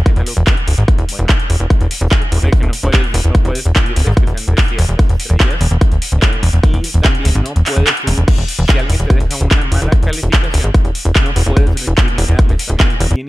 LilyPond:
<<
  \new Staff \with { instrumentName = "Analog synth bass" } { \clef bass \time 4/4 \tempo 4 = 146 r16 e,,16 r16 e,,16 r8 d,,16 gis,,16 r16 e,,16 r16 e,,16 r8 e,,16 e,,16 | r16 e,,16 r16 e,,16 r8 e,,16 e,,16 r16 d,,16 r16 d,,16 r8 e,,16 e,,16 | r16 e,,16 r16 e,,16 r8 d,,16 gis,,16 r16 e,,16 r16 e,,16 r8 e,,16 e,,16 | r16 e,,16 r16 e,,16 r8 e,,16 e,,16 r16 d,,16 r16 d,,16 r8 e,,16 e,,16 |
r16 e,,16 r16 e,,16 r8 d,,16 gis,,16 r16 e,,16 r16 e,,16 r8 e,,16 e,,16 | r16 e,,16 r16 e,,16 r8 e,,16 e,,16 r16 d,,16 r16 d,,16 r8 e,,16 e,,16 | r16 e,,16 r16 e,,16 r8 d,,16 gis,,16 r16 e,,16 r16 e,,16 r8 e,,16 e,,16 | r16 e,,16 r16 e,,16 r8 e,,16 e,,16 r16 d,,16 r16 d,,16 r8 e,,16 e,,16 | }
  \new DrumStaff \with { instrumentName = "Drums" } \drummode { \time 4/4 <hh bd>16 hh16 hho16 hh16 <hc hh bd>16 hh16 hho16 hh16 <hh bd>16 hh16 hho16 hh16 <hc hh bd>16 hh16 hho16 hh16 | <hh bd>16 hh16 hho16 hh16 <hc hh bd>16 hh16 hho16 hh16 <hh bd>16 hh16 hho16 hh16 <hc hh bd>16 hh16 hho16 hh16 | <hh bd>16 hh16 hho16 hh16 <hc hh bd>16 hh16 hho8 <hh bd>16 hh16 hho16 hh16 <hc hh bd>16 hh16 hho16 hh16 | <hh bd>16 hh16 hho16 hh16 <hc hh bd>16 hh16 hho16 hh16 <hh bd>16 hh16 hho16 hh16 <hc hh bd>16 hh16 hho16 hh16 |
<hh bd>16 hh16 hho16 hh16 <hc hh bd>16 hh16 hho16 hh16 hh16 hh16 <hc hho>16 hh16 <hc hh>16 hh16 hho16 hh16 | <cymc hh bd>16 hh16 hho16 hh16 <hc hh bd>16 hh16 hho16 hh16 <hh bd>16 hh16 hho8 <hc hh bd>16 hh16 hho16 hh16 | <hh bd>16 hh16 hho16 hh16 <hc hh bd>16 hh16 hho16 hh16 <hh bd>16 hh16 hho16 hh16 <hc hh bd>16 hh16 hho16 hh16 | <hh bd>16 hh16 hho16 hh16 <hc hh bd>16 hh16 hho8 <hh bd>16 hh16 hho16 hh16 <hc hh bd>16 hh16 hho16 hh16 | }
>>